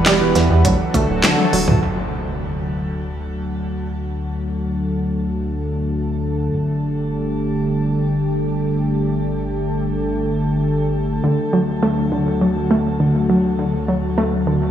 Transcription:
Already playing: analog synth pad E3 G3 B3 F#4 B4
0.06 analog synth bass E1, synth arpeggio sound G3, snare, clap, closed hi-hat
0.21 analog synth bass E1
0.35 analog synth bass E1, synth arpeggio sound E3, snare, closed hi-hat
0.50 analog synth bass E2
0.65 analog synth bass D2, analog synth pad D3 F#3 A3 F#4 A4, synth arpeggio sound F#3, kick, closed hi-hat
0.94 analog synth bass D2, synth arpeggio sound A3, kick, closed hi-hat
1.09 analog synth bass D1
1.24 analog synth bass D2, synth arpeggio sound D3, snare, clap, closed hi-hat, high tom
1.38 high tom
1.53 analog synth bass D1, synth arpeggio sound F#3, open hi-hat
1.68 analog synth bass D2, mid tom
1.82 analog synth bass D2, analog synth pad D3 F#3 A3 F#4 A4, impact
6.53 analog synth bass G1, analog synth pad G3 G4
11.24 analog synth bass D2, synth arpeggio sound D3, analog synth pad F#3 F#4
11.53 synth arpeggio sound F#3
11.83 synth arpeggio sound A3
12.12 synth arpeggio sound D3
12.41 synth arpeggio sound F#3
12.71 synth arpeggio sound A3
13.00 synth arpeggio sound D3
13.30 synth arpeggio sound F#3
13.59 synth arpeggio sound D3
13.88 synth arpeggio sound F#3
14.18 synth arpeggio sound A3
14.47 synth arpeggio sound D3

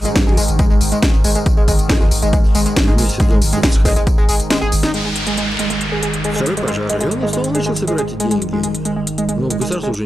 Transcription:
Already playing: ambient pad G#2 D#3
0.05 analog synth lead G#3, closed hi-hat, tambourine
0.16 kick, snare, closed hi-hat, tambourine
0.27 sub bass G#1, analog synth lead G#3, tambourine
0.37 sub bass G#1, analog synth lead G#3, open hi-hat, tambourine
0.48 sub bass G#1, closed hi-hat, tambourine
0.59 analog synth lead G#3, kick, closed hi-hat, tambourine
0.70 sub bass G#1, analog synth lead G#3, tambourine
0.81 sub bass G#1, open hi-hat, tambourine
0.92 analog synth lead G#3, closed hi-hat, tambourine
1.02 analog synth lead G#3, kick, snare, closed hi-hat, tambourine
1.14 sub bass G#1, tambourine
1.24 sub bass G#1, analog synth lead G#3, open hi-hat, tambourine
1.35 analog synth lead G#3, closed hi-hat, tambourine
1.46 kick, closed hi-hat, tambourine
1.57 sub bass G#1, analog synth lead G#3, tambourine
1.68 sub bass G#1, analog synth lead G#3, kick, open hi-hat, tambourine
1.79 closed hi-hat, tambourine
1.89 analog synth lead G#3, kick, snare, closed hi-hat, tambourine
2.00 sub bass G#1, analog synth lead G#3, tambourine
2.11 sub bass G#1, open hi-hat, tambourine
2.22 sub bass G#1, analog synth lead G#3, closed hi-hat, tambourine
2.33 analog synth lead G#3, kick, closed hi-hat, tambourine
2.44 sub bass G#1, tambourine
2.55 sub bass G#1, analog synth lead G#3, open hi-hat, tambourine
2.66 analog synth lead G#3, closed hi-hat, tambourine
2.76 kick, snare, closed hi-hat, tambourine
2.87 sub bass G#1, analog synth lead G#3, tambourine
2.98 sub bass G#1, analog synth lead G#3, open hi-hat, tambourine
3.09 closed hi-hat, tambourine
3.20 analog synth lead G#3, kick, closed hi-hat, tambourine
3.31 sub bass G#1, analog synth lead G#3, tambourine
3.42 sub bass G#1, open hi-hat, tambourine
3.53 analog synth lead G#3, closed hi-hat, tambourine
3.63 analog synth lead G#3, kick, snare, closed hi-hat, tambourine
3.74 sub bass G#1, tambourine
3.85 sub bass G#1, analog synth lead G#3, kick, open hi-hat, tambourine
3.96 sub bass G#1, analog synth lead G#3, closed hi-hat, tambourine
4.07 kick, closed hi-hat, tambourine
4.18 sub bass G#1, analog synth lead G#3, tambourine
4.29 sub bass G#1, analog synth lead G#3, open hi-hat, tambourine
4.40 closed hi-hat, tambourine
4.50 analog synth lead G#3, snare, closed hi-hat, tambourine
4.61 sub bass G#1, analog synth lead G#4, tambourine
4.72 sub bass G#1, open hi-hat, tambourine
4.83 analog synth lead D#4, snare, closed hi-hat, tambourine
4.94 ambient pad G#2 D#3, analog synth lead G#3, closed hi-hat, downlifter
5.05 analog synth lead G#3
5.16 closed hi-hat
5.27 analog synth lead G#3, closed hi-hat
5.37 analog synth lead G#3, closed hi-hat
5.59 analog synth lead G#3, closed hi-hat
5.70 analog synth lead G#3, closed hi-hat
5.81 closed hi-hat
5.92 analog synth lead G#3
6.03 analog synth lead G#3, closed hi-hat
6.14 closed hi-hat
6.24 analog synth lead G#3, closed hi-hat
6.35 analog synth lead G#3
6.46 closed hi-hat
6.57 analog synth lead G#3, closed hi-hat
6.68 analog synth lead G#3, closed hi-hat
6.89 analog synth lead G#3, closed hi-hat
7.01 analog synth lead G#3, closed hi-hat
7.11 closed hi-hat
7.22 analog synth lead G#3
7.33 analog synth lead G#3, closed hi-hat
7.44 closed hi-hat
7.55 analog synth lead G#3, closed hi-hat
7.66 analog synth lead G#3
7.76 closed hi-hat
7.88 analog synth lead G#3, closed hi-hat
7.98 analog synth lead G#3, closed hi-hat
8.20 analog synth lead G#3, closed hi-hat
8.31 analog synth lead G#3, closed hi-hat
8.42 closed hi-hat
8.53 analog synth lead G#3
8.63 analog synth lead G#3, closed hi-hat
8.75 closed hi-hat
8.85 analog synth lead G#3, closed hi-hat
8.96 analog synth lead G#3
9.07 closed hi-hat
9.18 analog synth lead G#3, closed hi-hat
9.29 analog synth lead G#3, closed hi-hat
9.50 analog synth lead G#3, closed hi-hat
9.61 analog synth lead G#3, closed hi-hat
9.72 closed hi-hat
9.83 analog synth lead G#3

